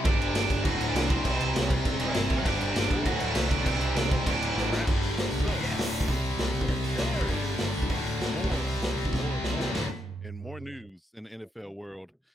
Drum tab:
CC |x-x-x-x-x-x-x-x-|x-x-x-x-x-x-x-x-|x-x-x-x-x-x-x-x-|x-x-x-x-x-x-----|
RD |----------------|----------------|----------------|----------------|
HH |----------------|----------------|----------------|----------------|
SD |----o-------o---|----o-------o---|----o-------o---|----o-------o-o-|
FT |----------------|----------------|----------------|----------------|
BD |o-----o-o-----o-|o-----o-o-----o-|o-----o-o-----o-|o-----o-o-------|

CC |x---------------|----------------|----------------|----------------|
RD |----------------|----------------|----------------|----------------|
HH |--o-o-o-o-o-o-o-|o-o-o-o-o-o-o-o-|o-o-o-o-o-o-o-o-|o-o-o-o---------|
SD |----o-------o---|----o-------o---|----o-------o---|----o---o---o-o-|
FT |----------------|----------------|----------------|----------------|
BD |o------oo------o|o------oo------o|o------oo------o|o------oo-------|

CC |----------------|
RD |b---------------|
HH |----------------|
SD |o---------------|
FT |o---------------|
BD |----------------|